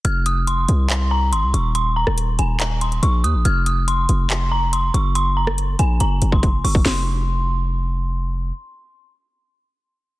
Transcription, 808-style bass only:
\new Staff \with { instrumentName = "808-style bass" } { \clef bass \time 4/4 \key f \phrygian \tempo 4 = 141 f,,4. c,4. aes,,16 c,16 ees,,8~ | ees,,8. ees,,8. ees,,4. bes,,8 ees,16 bes,,16 | f,,4. f,,2 ges,,8~ | ges,,4. bes,,8 ges,,8 ges,,4 ges,,8 |
f,,1 | r1 | }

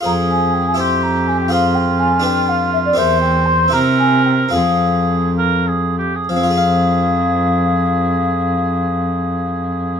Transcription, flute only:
\new Staff \with { instrumentName = "Flute" } { \time 6/8 \key f \minor \tempo 4. = 73 bes''8 aes''8 g''16 aes''16 c'''8 bes''8 aes''16 g''16 | f''8 g''8 aes''8 g''8 f''8 e''16 d''16 | e''8 g''8 c'''8 bes''8 aes''8 g''8 | f''4. r4. |
f''2.~ | f''2. | }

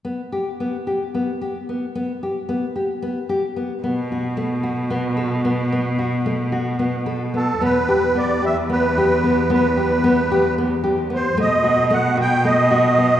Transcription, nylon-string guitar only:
\new Staff \with { instrumentName = "Nylon-string guitar" } { \time 7/8 \key e \minor \tempo 4 = 112 b8 g'8 b8 g'8 b8 g'8 b8 | b8 g'8 b8 g'8 b8 g'8 b8 | b8 fis'8 a8 fis'8 b8 a'8 b8 | b8 fis'8 a8 fis'8 b8 a'8 b8 |
b8 g'8 b8 g'8 b8 g'8 b8 | b8 g'8 b8 g'8 b8 g'8 b8 | a8 fis'8 a8 fis'8 a8 fis'8 b8 | }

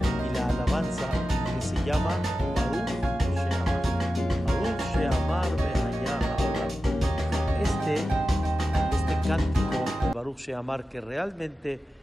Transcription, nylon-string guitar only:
\new Staff \with { instrumentName = "Nylon-string guitar" } { \time 4/4 \key bes \dorian \tempo 4 = 94 << { <ges bes ees'>8 <ges bes ees'>8 <ges bes ees'>8 r16 <f a ees'>8. <eis a dis'>8 <eis a dis'>8 r16 <aes des' eis'>16~ | <aes des' eis'>8 <aes des' f'>8 <aes des' f'>8. <aes des' f'>8. <aes des' f'>8 <aes des' f'>8 r16 <bes des' g'>16~ | <bes des' g'>8 <bes des' g'>16 r16 <bes des' g'>4 <bes des' g'>8 r16 <bes des' g'>8. <bes des' g'>16 r16 | <g c' ees'>16 r16 <g c' ees'>8 <g c' ees'>8. <g c' ees'>8. <g c' ees'>8 <g c' ees'>8 r16 <f bes des'>16 | } \\ { c4 c4 b,4 fis,4 | bes,4 f,4 bes,4 f,4 | ees4 bes,4 ees4 bes,4 | aes,4 ees4 aes,4 ees4 | } >> }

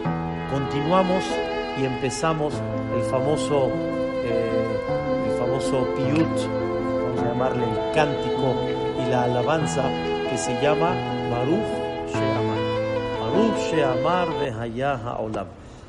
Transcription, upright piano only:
\new Staff \with { instrumentName = "Upright piano" } { \time 6/8 \key a \minor \tempo 4. = 50 e,4. <b e' gis'>4. | a,16 c'16 c''16 e'16 c'16 c''16 e16 c'16 c''16 e'16 c'16 b'16 | d,16 c'16 a'16 f'16 c'16 a'16 a,16 c'16 a'16 f'16 c'16 a'16 | c,16 b16 a'16 e'16 b16 a'16 c16 b16 a'16 e'16 b16 a'16 |
e,16 b16 gis'16 e'16 b16 gis'16 b,16 b16 gis'16 e'16 b16 gis'16 | a,4. <c' e' b'>4. | }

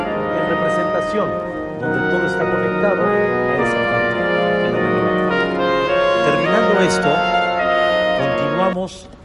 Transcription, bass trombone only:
\new Staff \with { instrumentName = "Bass trombone" } { \clef bass \time 3/4 \key ees \minor \tempo 4 = 104 ees,2~ ees,8 r8 | ges,4 bes,8 ees8 ces4 | bes,4 f4 ees4 | r2. |
r2. | }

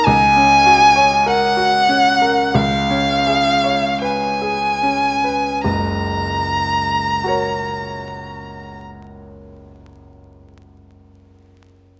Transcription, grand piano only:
\new Staff \with { instrumentName = "Grand piano" } { \time 4/4 \key fis \major \tempo 4 = 38 << { r1 | r4 <fis' ais' cis''>2. | } \\ { cis,16 cis'16 fis'16 cis''16 ais'16 fis'16 cis'16 ais'16 cis,16 cis'16 gis'16 cis''16 b'16 gis'16 cis'16 b'16 | <fis,, cis,>1 | } >> }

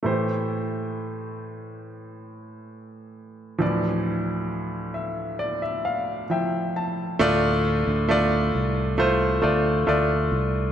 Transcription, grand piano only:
<<
  \new Staff \with { instrumentName = "Grand piano" } { \time 4/4 \key d \minor \tempo 4 = 67 << { r1 | r4. e''8 d''16 e''16 f''8 g''8 a''8 | r1 | } \\ { <a g' c''>1 | <e f d''>2. <f e' e''>4 | <a f' d''>4 <a f' d''>4 <a f' c''>8 <a f' d''>8 <a f' d''>4 | } >> }
  \new Staff \with { instrumentName = "Grand piano" } { \clef bass \time 4/4 \key d \minor <a, e>1 | <d, a,>1 | a,4. r2 r8 | }
>>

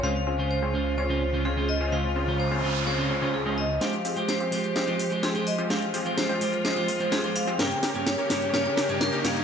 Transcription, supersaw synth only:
\new Staff \with { instrumentName = "Supersaw synth" } { \time 4/4 \key f \minor \tempo 4 = 127 <aes c' des' f' c''>8 <aes c' des' f' c''>8. <aes c' des' f' c''>16 r8 <aes c' des' f' des''>4 <aes c' des' f' c''>16 r8 <aes c' des' f' c''>16 | <aes c' des' f' c''>8 <aes c' des' f' c''>8. <aes c' des' f' c''>16 r8 <aes c' des' f' des''>8 <aes c' des' f' des''>16 <aes c' des' f' des''>8 <aes c' des' f' ees''>8. | <aes c' f' g' c''>8 <aes c' f' g' c''>8. <aes c' f' g' c''>16 r8 <aes c' f' g' ees''>4 <aes c' f' g' c''>16 r8 <aes c' f' g' c''>16 | <aes c' f' g' c''>8 <aes c' f' g' c''>8. <aes c' f' g' c''>16 r8 <aes c' f' g' ees''>4 <aes c' f' g' c''>16 r8 <aes c' f' g' c''>16 |
<des' g' bes'>8 <des' g' bes'>8. <des' g' bes'>16 r8 <des' g' bes'>8 <des' g' bes'>8. <des' g' bes'>16 r8 | }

